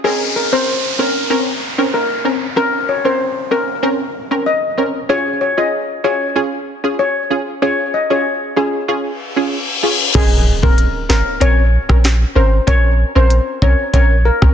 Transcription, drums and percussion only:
10.15 kick, closed hi-hat, crash
10.63 kick
10.78 closed hi-hat
11.10 cross-stick, snare
11.41 closed hi-hat
11.89 kick, cross-stick
12.04 cross-stick, snare, closed hi-hat
12.67 kick, closed hi-hat
13.30 closed hi-hat
13.62 kick
13.94 kick, closed hi-hat
14.42 kick, cross-stick

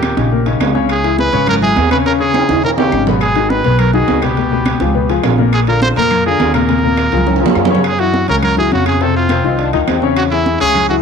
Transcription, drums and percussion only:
0.03 high conga, high timbale, low timbale, claves
0.17 high conga, high timbale
0.32 high conga
0.46 high conga, high timbale
0.60 high conga, high timbale, low timbale, claves
0.75 high conga
0.89 high timbale, claves
1.04 high conga, high timbale
1.19 high conga, low timbale
1.33 high conga, high timbale
1.47 high conga, low conga, high timbale, claves
1.62 high conga, low conga
1.76 high conga, high timbale, low timbale
1.91 high conga, high timbale, claves
2.05 high conga, high timbale
2.20 high conga
2.34 high conga, high timbale, claves
2.49 high conga, high timbale
2.63 high conga, high timbale
2.78 high conga, low timbale
2.92 low conga, claves
3.07 low conga, low timbale
3.21 high conga, high timbale, claves
3.35 high conga, high timbale
3.50 high conga, low timbale
3.64 high conga, high timbale
3.79 high conga, low conga, high timbale, claves
3.94 high conga, low conga
4.08 high conga, high timbale, low timbale
4.22 high timbale, claves
4.37 high conga, high timbale
4.51 high conga
4.66 high conga, high timbale, low timbale, claves
4.80 high conga, high timbale
4.95 high conga
5.09 high conga, high timbale
5.23 high conga, high timbale, low timbale, claves
5.38 high conga
5.53 high timbale, claves
5.67 high conga, high timbale
5.82 high conga, low timbale
5.96 high conga, high timbale
6.11 high conga, low conga, high timbale, claves
6.26 high conga
6.40 high conga, high timbale, low timbale
6.54 high conga, high timbale, claves
6.69 high conga, high timbale
6.79 high conga
6.88 high conga
6.97 high timbale, low timbale, claves
7.12 high timbale
7.17 low conga
7.27 low conga, high timbale
7.36 high timbale
7.46 low conga, low timbale
7.55 low timbale, claves
7.65 low conga, low timbale
7.75 low conga, low timbale
7.84 high timbale, claves
7.99 high conga, high timbale
8.14 high conga
8.28 high conga, high timbale
8.42 high conga, low conga, high timbale, claves
8.57 high conga, low conga
8.71 high conga, high timbale
8.86 high conga, high timbale, claves
9.01 high conga, high timbale
9.15 high conga
9.29 high conga, high timbale, claves
9.59 high conga, high timbale
9.73 high conga, high timbale
9.88 high conga, high timbale, low timbale, claves
10.02 high conga
10.17 high conga, high timbale, claves
10.31 high conga, high timbale
10.46 high conga
10.60 high timbale
10.75 high conga, low conga, high timbale, claves
10.90 high conga, low conga

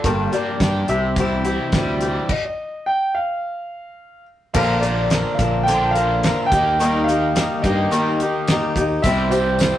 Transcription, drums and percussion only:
0.04 kick, closed hi-hat
0.33 closed hi-hat
0.60 kick, snare, closed hi-hat
0.88 closed hi-hat
1.16 kick, closed hi-hat
1.45 closed hi-hat
1.72 kick, snare, closed hi-hat
2.01 closed hi-hat
2.29 kick, crash
4.54 kick, crash
4.83 closed hi-hat
5.10 snare, closed hi-hat
5.39 kick, closed hi-hat
5.68 closed hi-hat
5.95 closed hi-hat
6.23 snare, closed hi-hat
6.52 kick, closed hi-hat
6.80 closed hi-hat
7.09 closed hi-hat
7.36 snare, closed hi-hat
7.64 kick, closed hi-hat
7.92 closed hi-hat
8.20 closed hi-hat
8.48 snare, closed hi-hat
8.76 kick, closed hi-hat
9.03 kick, closed hi-hat, tambourine
9.31 closed hi-hat, tambourine
9.59 snare, closed hi-hat, tambourine

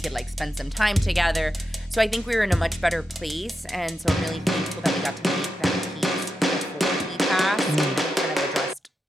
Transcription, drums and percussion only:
0.04 closed hi-hat
0.18 closed hi-hat
0.38 closed hi-hat
0.57 closed hi-hat
0.77 closed hi-hat
0.96 closed hi-hat
1.16 closed hi-hat
1.35 closed hi-hat
1.55 closed hi-hat
1.60 closed hi-hat
1.74 closed hi-hat
1.94 closed hi-hat
2.13 closed hi-hat
2.33 closed hi-hat
2.52 closed hi-hat
2.72 closed hi-hat
2.91 closed hi-hat
3.11 closed hi-hat
3.16 closed hi-hat
3.30 closed hi-hat
3.49 closed hi-hat
3.69 closed hi-hat
3.88 closed hi-hat
4.08 snare, closed hi-hat
4.27 closed hi-hat
4.47 snare, closed hi-hat
4.66 closed hi-hat
4.71 closed hi-hat
4.86 snare, closed hi-hat
5.05 closed hi-hat
5.25 snare, closed hi-hat
5.44 closed hi-hat
5.64 snare, closed hi-hat
5.83 closed hi-hat
6.03 snare, closed hi-hat
6.22 closed hi-hat
6.27 closed hi-hat
6.42 snare, closed hi-hat
6.61 closed hi-hat
6.81 snare, closed hi-hat
7.00 closed hi-hat
7.20 snare, closed hi-hat
7.39 snare, closed hi-hat
7.59 snare, closed hi-hat
7.78 snare, closed hi-hat
7.83 closed hi-hat
7.98 snare, closed hi-hat
8.17 snare, closed hi-hat
8.37 snare, closed hi-hat
8.56 snare, closed hi-hat

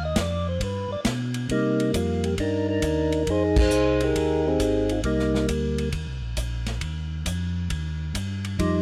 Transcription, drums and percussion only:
0.16 kick, snare, hi-hat pedal, ride
0.60 kick, ride
1.05 kick, snare, hi-hat pedal, ride
1.34 ride
1.49 kick, ride
1.80 ride
1.94 kick, hi-hat pedal, ride
2.24 ride
2.38 kick, ride
2.82 kick, hi-hat pedal, ride
3.12 ride
3.27 kick, ride
3.56 kick, crash
3.71 hi-hat pedal
4.00 ride
4.15 kick, ride
4.60 kick, hi-hat pedal, ride
4.89 ride
5.04 kick, ride
5.19 snare
5.35 snare
5.48 kick, hi-hat pedal, ride
5.78 ride
5.92 kick, ride
6.37 kick, hi-hat pedal, ride
6.66 snare, ride
6.81 kick, ride
7.26 kick, hi-hat pedal, ride
7.70 kick, ride
8.15 kick, hi-hat pedal, ride
8.44 ride
8.59 kick, ride

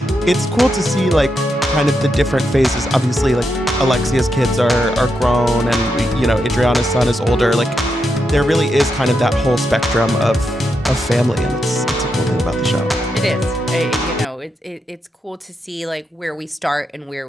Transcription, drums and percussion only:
0.09 kick, closed hi-hat
0.22 closed hi-hat
0.34 open hi-hat, high tom
0.47 closed hi-hat
0.60 kick, clap, closed hi-hat
0.73 closed hi-hat
0.86 open hi-hat, high tom
0.98 closed hi-hat
1.11 kick, closed hi-hat
1.24 closed hi-hat
1.37 open hi-hat
1.50 closed hi-hat
1.63 kick, clap, closed hi-hat
1.76 closed hi-hat
1.88 open hi-hat, high tom
2.01 closed hi-hat, high tom
2.14 kick, closed hi-hat
2.27 closed hi-hat
2.40 open hi-hat, high tom
2.52 kick, closed hi-hat
2.65 kick, clap, closed hi-hat
2.78 closed hi-hat
2.91 open hi-hat, high tom
3.04 closed hi-hat
3.17 kick, closed hi-hat
3.29 closed hi-hat
3.42 open hi-hat
3.55 closed hi-hat
3.68 kick, clap, closed hi-hat
3.81 closed hi-hat
3.93 open hi-hat, high tom
4.06 closed hi-hat, high tom
4.19 kick, closed hi-hat
4.32 closed hi-hat
4.45 open hi-hat, high tom
4.58 closed hi-hat
4.70 kick, clap, closed hi-hat
4.83 closed hi-hat
4.96 open hi-hat, high tom
5.09 closed hi-hat
5.22 kick, closed hi-hat
5.35 closed hi-hat
5.47 open hi-hat
5.60 closed hi-hat
5.73 kick, clap, closed hi-hat
5.86 closed hi-hat
5.99 open hi-hat, high tom
6.11 closed hi-hat, high tom
6.24 kick, closed hi-hat
6.37 closed hi-hat
6.50 open hi-hat, high tom
6.63 kick, closed hi-hat
6.76 kick, clap, closed hi-hat
6.88 closed hi-hat
7.01 open hi-hat, high tom
7.14 closed hi-hat
7.27 kick, closed hi-hat
7.40 closed hi-hat
7.53 open hi-hat
7.65 closed hi-hat
7.78 kick, clap, closed hi-hat
7.91 closed hi-hat
8.04 open hi-hat, high tom
8.17 closed hi-hat, high tom
8.29 kick, closed hi-hat
8.42 closed hi-hat
8.55 open hi-hat, high tom
8.68 closed hi-hat
8.81 kick, clap, closed hi-hat
8.94 closed hi-hat
9.06 open hi-hat, high tom
9.19 closed hi-hat
9.32 kick, closed hi-hat
9.45 closed hi-hat
9.57 open hi-hat
9.70 closed hi-hat
9.83 kick, clap, closed hi-hat
9.96 closed hi-hat
10.09 open hi-hat, high tom
10.22 closed hi-hat, high tom
10.34 kick, closed hi-hat
10.47 closed hi-hat
10.60 open hi-hat, high tom
10.73 kick, closed hi-hat
10.86 kick, clap, closed hi-hat
10.99 closed hi-hat
11.12 open hi-hat, high tom
11.24 closed hi-hat
11.37 kick, closed hi-hat
11.50 closed hi-hat
11.63 open hi-hat
11.76 closed hi-hat
11.88 kick, clap, closed hi-hat
12.01 closed hi-hat
12.14 open hi-hat, high tom
12.27 closed hi-hat, high tom
12.40 kick, closed hi-hat
12.53 closed hi-hat
12.65 open hi-hat, high tom
12.78 closed hi-hat
12.91 kick, clap, closed hi-hat
13.04 closed hi-hat
13.17 open hi-hat, high tom
13.30 closed hi-hat
13.42 kick, closed hi-hat
13.55 closed hi-hat
13.68 open hi-hat
13.81 closed hi-hat
13.93 kick, clap, closed hi-hat
14.06 closed hi-hat
14.19 open hi-hat, high tom

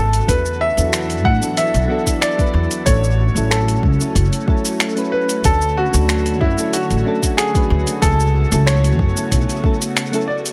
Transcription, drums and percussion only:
0.13 closed hi-hat, shaker
0.28 kick, closed hi-hat, shaker
0.46 shaker
0.78 shaker
0.93 finger snap, closed hi-hat, shaker
1.10 closed hi-hat, shaker
1.25 kick
1.42 shaker
1.57 closed hi-hat, shaker
1.74 closed hi-hat, shaker
2.07 kick, closed hi-hat, shaker
2.22 finger snap, closed hi-hat, shaker
2.39 kick, closed hi-hat, shaker
2.71 closed hi-hat, shaker
2.86 kick, closed hi-hat, shaker
3.04 shaker
3.36 shaker
3.51 finger snap, closed hi-hat, shaker
3.68 closed hi-hat, shaker
3.83 kick
4.01 shaker
4.15 kick, closed hi-hat, shaker
4.33 closed hi-hat, shaker
4.48 kick
4.65 closed hi-hat, shaker
4.80 finger snap, closed hi-hat, shaker
4.97 closed hi-hat, shaker
5.29 closed hi-hat, shaker
5.44 kick, closed hi-hat, shaker
5.61 shaker
5.94 shaker
6.09 finger snap, closed hi-hat, shaker
6.26 closed hi-hat, shaker
6.41 kick
6.58 shaker
6.73 closed hi-hat, shaker
6.91 closed hi-hat, shaker
7.23 kick, closed hi-hat, shaker
7.38 finger snap, closed hi-hat, shaker
7.55 kick, closed hi-hat, shaker
7.87 closed hi-hat, shaker
8.02 kick, closed hi-hat, shaker
8.20 shaker
8.52 closed hi-hat, shaker
8.67 finger snap, closed hi-hat, shaker
8.84 closed hi-hat, shaker
8.99 kick
9.17 shaker
9.31 kick, closed hi-hat, shaker
9.49 closed hi-hat, shaker
9.64 kick
9.82 closed hi-hat, shaker
9.97 finger snap, closed hi-hat, shaker
10.13 closed hi-hat, shaker
10.46 closed hi-hat, shaker

